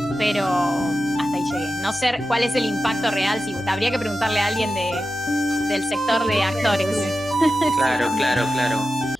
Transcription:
Already playing: steel-string acoustic guitar D3 D4
0.05 steel-string acoustic guitar C3, harmonica E5
0.11 steel-string acoustic guitar G4, harmonica F5
0.47 steel-string acoustic guitar D4, harmonica G5
0.80 steel-string acoustic guitar G3
1.15 steel-string acoustic guitar G4, harmonica A5
1.50 steel-string acoustic guitar G2, harmonica G5
2.17 steel-string acoustic guitar C3 G4, harmonica G5
2.54 steel-string acoustic guitar D4
2.87 steel-string acoustic guitar G3
3.24 steel-string acoustic guitar G4
3.56 steel-string acoustic guitar G2
3.90 harmonica F5
4.24 steel-string acoustic guitar G2, harmonica G5
4.58 steel-string acoustic guitar B3, harmonica A5
4.92 steel-string acoustic guitar G4, harmonica G5
5.27 steel-string acoustic guitar D4
5.60 steel-string acoustic guitar G4
5.93 harmonica C5
6.27 steel-string acoustic guitar G2, harmonica D5
6.62 steel-string acoustic guitar B3
6.97 steel-string acoustic guitar G4
7.32 steel-string acoustic guitar D4, harmonica B5
7.67 steel-string acoustic guitar G4
7.85 harmonica A5
8.00 steel-string acoustic guitar B3, harmonica A5
8.36 steel-string acoustic guitar C3, harmonica A5
8.71 steel-string acoustic guitar D4
9.03 steel-string acoustic guitar G4, harmonica G5

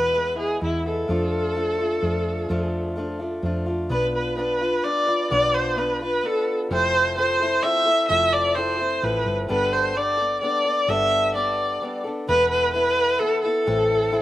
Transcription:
Already playing: steel-string acoustic guitar E2 B2 E3 G#3 B3 E4, fingered electric bass E2, viola B4
0.13 steel-string acoustic guitar E3 G#3 B3 E4
0.35 steel-string acoustic guitar E3 G#3 B3 E4, viola G#4
0.61 fingered electric bass E2, steel-string acoustic guitar E3 G#3 B3 E4, viola E4
0.84 steel-string acoustic guitar E3 G#3 B3 E4, viola A4
1.08 fingered electric bass F2, steel-string acoustic guitar F3 A3 D4 F4
1.54 steel-string acoustic guitar F3 A3 D4 F4
1.78 steel-string acoustic guitar A3 D4 F4
2.01 fingered electric bass F2, steel-string acoustic guitar F3 A3 D4 F4
2.49 fingered electric bass F2, steel-string acoustic guitar F3 A3 D4 F4
2.96 steel-string acoustic guitar F3 A3 D4 F4
3.19 steel-string acoustic guitar A3 D4 F4
3.43 fingered electric bass F2, steel-string acoustic guitar F3 A3 D4 F4
3.66 steel-string acoustic guitar A3 D4 F4
3.89 fingered electric bass B1, steel-string acoustic guitar B3 D4 F4 B4, viola B4
4.15 viola B4
4.37 steel-string acoustic guitar B3 D4 F4 B4, viola B4
4.59 steel-string acoustic guitar F4 B4
4.63 steel-string acoustic guitar D4
4.83 steel-string acoustic guitar B3 D4 F4 B4, viola D5
5.06 steel-string acoustic guitar D4 F4 B4
5.31 fingered electric bass B1, steel-string acoustic guitar B3 D4 F4 B4, viola D5
5.54 viola C5
5.76 steel-string acoustic guitar B3 D4 F4 B4, viola B4
6.01 steel-string acoustic guitar D4 F4 B4, viola B4
6.23 steel-string acoustic guitar B3 D4 F4 B4, viola A4
6.71 fingered electric bass F1, steel-string acoustic guitar F3 C4 E4 A4, viola C5
7.16 steel-string acoustic guitar F3 C4 E4 A4, viola C5
7.40 steel-string acoustic guitar C4 E4 A4
7.62 steel-string acoustic guitar F3 C4 E4 A4, viola E5
7.85 steel-string acoustic guitar C4 E4 A4
8.08 fingered electric bass F1, steel-string acoustic guitar F3 C4 E4 A4, viola E5
8.32 viola D5
8.55 steel-string acoustic guitar F3 C4 E4 A4, viola C5
8.77 steel-string acoustic guitar C4 E4 A4
9.02 fingered electric bass A1, steel-string acoustic guitar F3 C4 E4 A4, viola B4
9.26 fingered electric bass G1
9.49 fingered electric bass G1, steel-string acoustic guitar G3 B3 D4 A4, viola B4
9.73 viola C5
9.94 steel-string acoustic guitar G3 B3 D4 A4, viola D5
10.17 steel-string acoustic guitar B3 D4 A4
10.41 steel-string acoustic guitar G3 B3 D4 A4, viola D5
10.64 steel-string acoustic guitar B3 D4 A4
10.88 fingered electric bass G1, steel-string acoustic guitar G3 B3 D4 A4, viola E5
11.34 steel-string acoustic guitar G3 B3 D4 A4, viola D5
11.81 steel-string acoustic guitar G3 B3 D4 A4
12.04 steel-string acoustic guitar B3 D4 A4
12.27 fingered electric bass E1, steel-string acoustic guitar E3 B3 E4 A4, viola B4
12.51 viola B4
12.73 steel-string acoustic guitar E3 B3 E4 A4, viola B4
13.19 steel-string acoustic guitar E3 B3 E4 A4, viola A4
13.42 steel-string acoustic guitar E4 A4, viola A4
13.46 steel-string acoustic guitar B3
13.66 fingered electric bass A1, steel-string acoustic guitar A2 E3 C4 E4 A4
14.10 steel-string acoustic guitar E3 C4 E4 A4

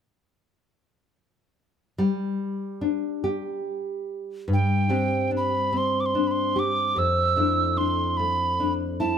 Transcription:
1.98 nylon-string guitar G3
2.81 nylon-string guitar D4
3.24 nylon-string guitar G4
4.48 nylon-string guitar G2
4.53 tin whistle G5
4.89 nylon-string guitar C4 D4 G4
5.31 nylon-string guitar D4
5.37 tin whistle B5
5.73 nylon-string guitar C4
5.77 tin whistle C6
6.00 tin whistle D6
6.06 tin whistle C6
6.15 nylon-string guitar D4
6.27 tin whistle B5
6.31 tin whistle C6
6.56 nylon-string guitar G4, tin whistle D6
6.96 nylon-string guitar F2, tin whistle E6
7.36 nylon-string guitar A3 D4 E4
7.76 nylon-string guitar D4, tin whistle C6
8.17 nylon-string guitar A3, tin whistle B5
8.60 nylon-string guitar D4
9.00 nylon-string guitar E4, tin whistle A5

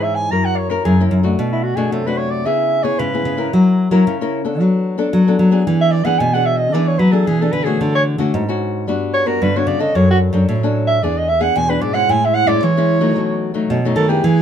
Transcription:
Already playing: nylon-string guitar G#2 E3 C#4 E4 G#4
0.03 soprano saxophone E5
0.15 soprano saxophone G#5
0.31 nylon-string guitar F#2 F#3 C#4 E4 A#4, soprano saxophone A#5
0.45 soprano saxophone F#5
0.57 soprano saxophone C#5
0.70 nylon-string guitar C#4 E4 A#4, soprano saxophone A#4
0.85 nylon-string guitar F#2 C#3, soprano saxophone G#4
1.00 nylon-string guitar C#4 E4 A#4
1.11 nylon-string guitar F#2
1.23 nylon-string guitar A3 D4 F#4
1.39 nylon-string guitar B2
1.52 soprano saxophone E4
1.63 soprano saxophone F#4
1.76 nylon-string guitar B2 A3 D4 F#4, soprano saxophone G#4
1.92 nylon-string guitar F#2 C3, soprano saxophone A4
2.06 nylon-string guitar A3 D4 F#4, soprano saxophone B4
2.17 soprano saxophone C#5
2.30 soprano saxophone D5
2.45 nylon-string guitar C#3 B3 E4 G#4, soprano saxophone E5
2.83 nylon-string guitar B3 E4 G#4, soprano saxophone C#5
2.99 nylon-string guitar G#2 C#3, soprano saxophone B4
3.14 nylon-string guitar B3 E4 G#4
3.25 nylon-string guitar C#3
3.37 nylon-string guitar C#4 E4 A#4
3.53 nylon-string guitar F#3
3.91 nylon-string guitar F#3 C#4 E4 A#4
4.07 nylon-string guitar C#3
4.21 nylon-string guitar C#4 E4 A#4
4.45 nylon-string guitar B3 D4 A4
4.60 nylon-string guitar F#3
4.98 nylon-string guitar B3 D4 A4
5.13 nylon-string guitar F#3
5.28 nylon-string guitar B3 D4 A4
5.39 nylon-string guitar F#3
5.51 nylon-string guitar B3 D4 G#4
5.67 nylon-string guitar E3
5.81 soprano saxophone E5
5.92 soprano saxophone D5
6.05 nylon-string guitar E3 B3 D4 G#4, soprano saxophone F#5
6.19 nylon-string guitar B2, soprano saxophone G#5
6.34 nylon-string guitar B3 D4 G#4, soprano saxophone F#5
6.46 soprano saxophone E5
6.57 soprano saxophone D#5
6.73 nylon-string guitar E3 B3 D4 G#4, soprano saxophone D5
6.88 soprano saxophone C#5
6.99 nylon-string guitar F#3, soprano saxophone B4
7.12 nylon-string guitar B3 D4 G#4, soprano saxophone A4
7.27 nylon-string guitar B2 E3, soprano saxophone G#4
7.41 nylon-string guitar B3 D4 G#4, soprano saxophone A4
7.52 nylon-string guitar D3, soprano saxophone B4
7.64 nylon-string guitar A3 C#4 F#4, soprano saxophone G#4
7.81 nylon-string guitar D3, soprano saxophone A4
7.95 soprano saxophone C#5
8.18 nylon-string guitar D3 A3 C#4 F#4
8.34 nylon-string guitar G#2
8.49 nylon-string guitar C#4 F#4
8.87 nylon-string guitar G2 G3 B3 D4 F#4
9.14 soprano saxophone C#5
9.26 nylon-string guitar B3 D4 F#4, soprano saxophone A#4
9.42 nylon-string guitar G2 D3, soprano saxophone B4
9.56 nylon-string guitar B3 D4 F#4, soprano saxophone C#5
9.67 nylon-string guitar C#3, soprano saxophone D5
9.79 nylon-string guitar C#4 D4 A4, soprano saxophone D#5
9.95 nylon-string guitar F#2 F#3, soprano saxophone C#5
10.11 soprano saxophone F#4
10.33 nylon-string guitar F#2 C#4 D4 A4
10.49 nylon-string guitar A2 F#3
10.63 nylon-string guitar C#4 D4 A4
10.87 soprano saxophone E5
11.02 nylon-string guitar E2 E3 B3 D4 G#4, soprano saxophone D5
11.18 soprano saxophone D#5
11.29 soprano saxophone E5
11.40 nylon-string guitar B3 D4 G#4, soprano saxophone F#5
11.56 nylon-string guitar E2 B2, soprano saxophone G#5
11.69 nylon-string guitar B3 D4 G#4, soprano saxophone B4
11.81 nylon-string guitar G#2, soprano saxophone D5
11.94 nylon-string guitar G#3 C#4 E4, soprano saxophone F#5
12.09 nylon-string guitar A2, soprano saxophone G#5
12.25 soprano saxophone E5
12.35 soprano saxophone F#5
12.47 nylon-string guitar A2 G#3 C#4 E4, soprano saxophone D5
12.63 nylon-string guitar E3, soprano saxophone C#5
12.77 nylon-string guitar G#3 C#4 E4
13.01 nylon-string guitar F#3 A3 D#4
13.17 nylon-string guitar B2
13.54 nylon-string guitar F#3 A3 D#4
13.70 nylon-string guitar F#2 B2
13.85 nylon-string guitar F#3 A3 D#4
13.96 nylon-string guitar D#3, soprano saxophone A4
14.09 nylon-string guitar B3 E4 G#4, soprano saxophone G4
14.24 nylon-string guitar E3, soprano saxophone G#4

